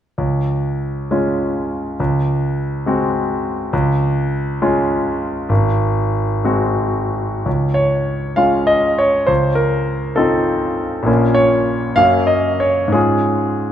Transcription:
grand piano
0.18 C#2
1.11 G#3 C#4 F4
2.00 C#2
2.86 G#3 C4 F#4
3.73 C#2
4.62 G#3 C#4 F4
5.49 G#1
6.44 G#3 C4 F#4
7.46 C#2
7.74 C#5
8.36 G#3 C#4 F4 F5
8.67 D#5
8.98 C#5
9.27 C#2 C5
9.55 A#4
10.16 C4 D#4 F4 A4
11.03 A#1 A#3 C#4
11.07 F4
11.34 C#5
11.96 F#2 A#3 C#4 F#4 F5
12.27 D#5
12.60 C#5
12.88 G#2
12.92 G#3 C#4 F4 G#4

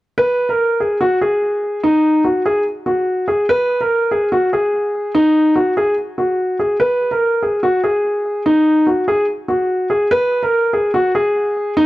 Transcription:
grand piano
0.18 B4
0.49 A#4
0.80 G#4
1.01 F#4
1.21 G#4
1.83 D#4
2.24 F#4
2.46 G#4
2.86 F#4
3.28 G#4
3.49 B4
3.81 A#4
4.11 G#4
4.32 F#4
4.53 G#4
5.15 D#4
5.56 F#4
5.77 G#4
6.18 F#4
6.59 G#4
6.80 B4
7.11 A#4
7.43 G#4
7.63 F#4
7.84 G#4
8.46 D#4
8.87 F#4
9.08 G#4
9.48 F#4
9.90 G#4
10.11 B4
10.43 A#4
10.73 G#4
10.94 F#4
11.15 G#4
11.77 D#4

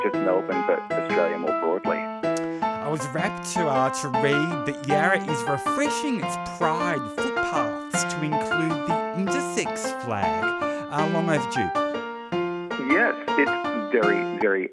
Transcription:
grand piano
Already playing: B3 B4 B5
0.13 E3 E4 E5
0.51 G#3 G#4 G#5
0.90 E3 E4 E5
1.09 G#3 G#4 G#5
1.47 E4 E5 E6
1.85 A3 A4 A5
2.23 E3 E4 E5
2.62 A3 A4 A5
2.99 C4 C5 C6
3.18 F3 F4 F5
3.55 A3 A4 A5
3.75 C4 C5 C6
4.14 A3 A4 A5
4.32 F4 F5 F6
4.51 D4 D5 D6
4.89 G3 G4 G5
5.28 A#3 A#4 A#5
5.46 G4 G5 G6
5.66 D4 D5 D6
5.85 A#3 A#4 A#5
6.22 F3 F4 F5
6.61 A#3 A#4 A#5
6.80 D4 D5 D6
7.18 A#3 A#4 A#5
7.36 F4 F5 F6
7.55 D4 D5 D6
7.94 F3 F4 F5
8.32 A3 A4 A5
8.51 F4 F5 F6
8.70 D4 D5 D6
8.89 A3 A4 A5
9.26 F3 F4 F5
9.65 A3 A4 A5
9.84 C4 C5 C6
10.22 A3 A4 A5
10.42 F4 F5 F6
10.61 D4 D5 D6
10.98 G3 G4 G5
11.36 A#3 A#4 A#5
11.55 G4 G5 G6
11.75 D4 D5 D6
11.94 A#3 A#4 A#5
12.32 F3 F4 F5
12.70 A#3 A#4 A#5
12.90 D4 D5 D6
13.28 A#3 A#4 A#5
13.46 F4 F5 F6
13.64 D4 D5 D6
14.02 F3 F4 F5

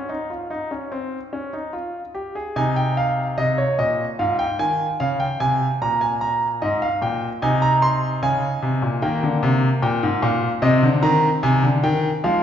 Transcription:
grand piano
Already playing: G#2 C6
0.09 D#4
0.30 F4
0.50 D#4
0.71 C#4
0.92 C4
1.33 C#4
1.53 D#4
1.73 F4
2.15 G4
2.35 G#4
2.56 C3 D#4 G#5
2.76 G5
2.97 F5
3.38 C3 D#5
3.58 C#5
3.79 A#2 D#5
4.19 G#2 F4 F5
4.39 G5
4.59 D#3 G#5
5.00 C#3 F5
5.20 G5
5.40 C3 G#5
5.82 A#2 A#5
6.01 G#5
6.21 A#5
6.62 G#2 D#5
6.82 F5
7.02 A#2 G5
7.42 C3 D#4 G#5
7.62 A#5
7.82 C6
8.22 C#3 G#5
8.62 C3
8.82 A#2
9.02 D#3 A#3 G5
9.23 D3
9.43 C3
9.82 A#2 G5
10.03 G#2
10.23 A#2 F5
10.62 C3 C4 D#5
10.83 D3
11.03 D#3 A#5
11.43 C3 G#5
11.63 D3
11.84 D#3 G5
12.24 F3 G#3 F5

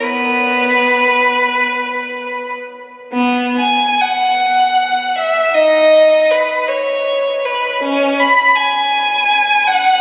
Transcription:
violin
0.03 B3 B4
3.13 B3
3.59 G#5
4.01 F#5
5.18 E5
5.54 D#4 D#5
6.31 B4
6.68 C#5
7.45 B4
7.83 C#4
8.20 B5
8.55 G#5
9.67 F#5

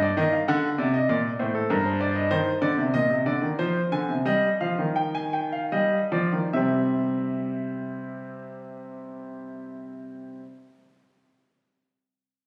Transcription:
grand piano
0.02 D5
0.17 D#3 D#5
0.33 F5
0.48 D3 F#5
0.78 C3 D5
0.94 D#5
1.09 A#2 D5
1.39 A2 C5
1.55 A4
1.70 G2 A#4
1.85 C5
2.01 D5
2.15 D#5
2.31 D#3 C5
2.62 D3 D5
2.77 C3
2.94 A#2 D#5
3.10 C3
3.26 D3 D5
3.42 D#3
3.59 F3 C5
3.92 D3 G#5
4.09 C3
4.25 G3 D#5
4.61 F3 F5
4.79 D#3
4.96 G5
5.15 G#5
5.33 G5
5.52 F5
5.72 G3 D#5
6.12 F3 D5
6.33 D#3
6.53 C3 G3 C4 E5

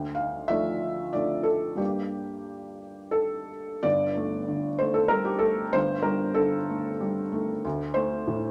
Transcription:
felt piano
Already playing: D2
0.15 F5
0.48 F3 A3 D4 E5
1.13 F3 A3 D4 D5
1.43 A4
1.75 G2 G3 A#3 D4 G4
3.11 A4
3.83 G1 G2 D5
4.16 A3
4.48 D3
4.79 A3 C5
4.94 A4
5.08 G3 A#4
5.25 G4
5.39 A3 A4
5.73 G1 G2 C5
6.03 G3 A#4
6.34 D3 A4
6.69 A3
7.00 G3
7.32 A3
7.65 D2
7.94 A3 C5
8.27 A2

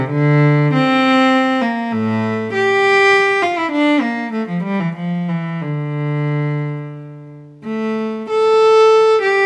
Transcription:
cello
Already playing: C3
0.10 D3
0.73 C4
1.62 A#3
1.92 A2 A3
2.53 G4
3.42 F4
3.58 E4
3.72 D4
4.01 A#3
4.32 A3
4.48 F3
4.64 G3
4.80 E3
4.95 F3
5.29 E3
5.62 D3
7.64 A3
8.30 A4
9.22 G4

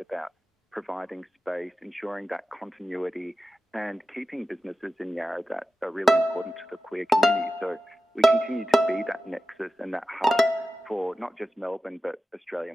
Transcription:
shamisen
Already playing: A4
6.08 E5
7.12 A5
7.23 F5
8.24 E5
8.74 E5
9.12 F5
10.24 A5 A#5
10.31 F5
10.39 E5

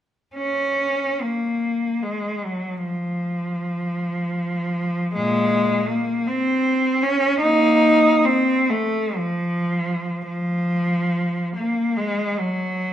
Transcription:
cello
0.35 C#4
1.22 A#3
2.03 G#3
2.44 F#3
2.84 F3
5.15 A#2 G#3
5.89 A#3
6.28 C4
7.03 C#4
7.41 A#3 D#4
8.26 C4
8.70 A3
9.17 F3
10.28 F3
11.56 A#3
11.97 G#3
12.39 F#3

